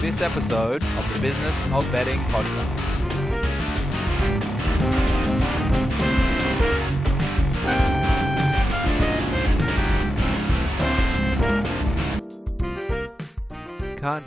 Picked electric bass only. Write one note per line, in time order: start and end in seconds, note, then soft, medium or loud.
0.00 0.16 C#1 medium
0.16 0.32 C#1 medium
0.33 0.49 C#1 medium
0.49 0.65 C#1 medium
0.82 0.98 G#1 medium
0.99 1.14 A1 medium
1.15 1.30 C#1 medium
1.30 1.46 C#1 medium
1.48 1.63 F#1 loud
1.64 1.79 F#1 medium
1.80 1.96 F#1 medium
1.96 2.12 G1 loud
2.13 2.28 F#1 medium
2.29 2.60 A#1 medium
2.62 2.77 F#1 medium
2.78 2.94 F#1 loud
2.94 3.10 F#1 medium
3.11 3.26 F#1 medium
3.43 3.59 C#2 medium
3.60 3.75 D2 medium
3.76 3.92 F#1 medium
3.92 4.08 F#1 loud
4.09 4.25 C#1 medium
4.25 4.41 C#1 medium
4.42 4.57 C#1 medium
4.59 4.74 D1 loud
4.74 4.90 C#1 medium
4.91 5.22 F1 loud
5.24 5.39 C#1 medium
5.41 5.56 C#1 loud
5.57 5.72 C#1 medium
5.74 5.89 C#1 medium
5.90 6.21 D1 loud
6.22 6.38 A1 loud
6.40 6.70 C#1 loud
6.72 6.87 F#1 loud
6.89 7.04 F#1 medium
7.05 7.20 F#1 medium
7.22 7.37 G1 loud
7.38 7.53 F#1 medium
7.54 7.85 A#1 medium
7.87 8.02 F#1 medium
8.03 8.18 F#1 loud
8.19 8.35 F#1 medium
8.36 8.51 F#1 medium
8.52 8.83 G1 loud
8.85 9.00 D2 loud
9.03 9.33 F#1 loud
9.35 9.50 C#1 loud
9.52 9.67 C#1 medium
9.68 9.98 F#1 loud
10.01 10.16 C#1 medium
10.17 10.48 C#1 loud
10.50 10.65 A1 medium
10.66 10.81 F#1 medium
10.83 11.13 D1 medium
11.15 11.31 C#1 medium
11.32 11.47 C#1 medium
11.49 11.64 C#1 medium
11.64 11.80 F1 loud
11.81 11.96 C#1 medium
11.97 12.13 C#1 loud
12.14 12.19 C#1 medium